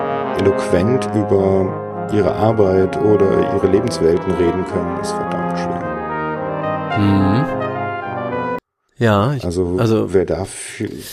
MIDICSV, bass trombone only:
0, 0, Header, 1, 2, 480
1, 0, Start_track
1, 0, Key_signature, -4, "minor"
1, 0, Tempo, 557103
1, 1169, Time_signature, 4, 2, 24, 8
1, 7398, End_track
2, 0, Start_track
2, 0, Title_t, "Bass trombone"
2, 0, Program_c, 0, 57
2, 0, Note_on_c, 0, 49, 108
2, 203, Note_on_c, 0, 48, 115
2, 216, Note_off_c, 0, 49, 0
2, 313, Note_off_c, 0, 48, 0
2, 318, Note_on_c, 0, 46, 94
2, 437, Note_off_c, 0, 46, 0
2, 442, Note_on_c, 0, 48, 93
2, 551, Note_off_c, 0, 48, 0
2, 677, Note_on_c, 0, 44, 100
2, 1155, Note_off_c, 0, 44, 0
2, 1169, Note_on_c, 0, 44, 76
2, 2104, Note_off_c, 0, 44, 0
2, 2139, Note_on_c, 0, 41, 75
2, 2609, Note_off_c, 0, 41, 0
2, 2621, Note_on_c, 0, 41, 76
2, 3089, Note_off_c, 0, 41, 0
2, 3099, Note_on_c, 0, 40, 78
2, 3574, Note_on_c, 0, 43, 80
2, 3587, Note_off_c, 0, 40, 0
2, 4050, Note_on_c, 0, 41, 78
2, 4063, Note_off_c, 0, 43, 0
2, 5003, Note_off_c, 0, 41, 0
2, 5008, Note_on_c, 0, 39, 82
2, 5475, Note_off_c, 0, 39, 0
2, 5483, Note_on_c, 0, 43, 88
2, 5714, Note_off_c, 0, 43, 0
2, 5719, Note_on_c, 0, 43, 86
2, 5951, Note_off_c, 0, 43, 0
2, 5956, Note_on_c, 0, 41, 88
2, 6426, Note_off_c, 0, 41, 0
2, 6437, Note_on_c, 0, 44, 89
2, 6674, Note_off_c, 0, 44, 0
2, 6679, Note_on_c, 0, 44, 84
2, 6787, Note_off_c, 0, 44, 0
2, 6922, Note_on_c, 0, 43, 84
2, 7162, Note_on_c, 0, 41, 83
2, 7175, Note_off_c, 0, 43, 0
2, 7397, Note_off_c, 0, 41, 0
2, 7398, End_track
0, 0, End_of_file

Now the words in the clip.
eloquent über ihre Arbeit oder ihre Lebenswelten reden können, ist verdammt schwer. Mhm. Ja, ich, Also, also wer dafür